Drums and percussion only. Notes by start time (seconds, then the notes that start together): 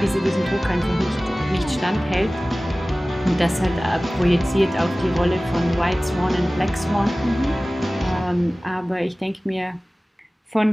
0.06 kick, open hi-hat
0.25 snare, open hi-hat
0.44 open hi-hat
0.62 kick, open hi-hat
0.81 kick, open hi-hat
1.00 snare, open hi-hat
1.19 kick, open hi-hat
1.37 open hi-hat
1.56 kick, open hi-hat
1.76 snare
1.95 floor tom
2.13 kick, open hi-hat
2.32 open hi-hat
2.50 snare, open hi-hat
2.70 kick, open hi-hat
2.89 kick, open hi-hat
3.09 open hi-hat
3.27 snare, open hi-hat
3.46 open hi-hat
3.64 kick, open hi-hat
3.84 open hi-hat
4.03 snare, open hi-hat
4.22 kick, open hi-hat
4.41 kick, open hi-hat
4.60 open hi-hat
4.78 snare, open hi-hat
4.97 open hi-hat
5.16 kick, open hi-hat
5.34 open hi-hat
5.54 snare, open hi-hat
5.73 kick, open hi-hat
5.92 kick, open hi-hat
6.12 open hi-hat
6.30 snare, open hi-hat
6.50 open hi-hat
6.68 kick, open hi-hat
6.87 open hi-hat
7.06 snare, open hi-hat
7.25 open hi-hat
7.44 kick, open hi-hat
7.64 open hi-hat
7.82 snare, open hi-hat
8.01 kick, crash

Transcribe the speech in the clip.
wie sie diesem Druck einfach nicht, nicht standhält. Und das halt äh, projiziert auf die Rolle von White Swan und Black Swan. Mhm. Ähm, aber ich denke mir, von